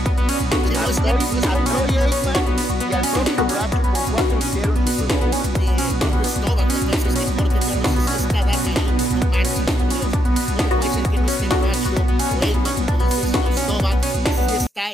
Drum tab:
RD |--x---x---x---x-|--x---x---x---x-|--x---x---x---x-|--x---x---x---x-|
HH |xxoxxxoxxxoxxxox|xxoxxxoxxxoxxxox|xxoxxxoxxxoxxxox|xxoxxxoxxxoxxxox|
SD |----o-------o---|----o------oo---|----o-------o---|----o-------o---|
BD |o---o---o---o---|o---o-----------|o---o---o---o---|o---o---o---o---|

RD |--x---x---x---x-|--x---x---x---x-|--x---x---x---x-|--x---x---x---x-|
HH |xxoxxxoxxxoxxxox|xxoxxxoxxxoxxxox|xxoxxxoxxxoxxxox|xxoxxxoxxxoxxxox|
SD |----o-------o---|----o-------o---|----o-------o---|----o-------o---|
BD |o---o---o---o---|o---o---o---o---|o---o---o---o---|o---o---o---o---|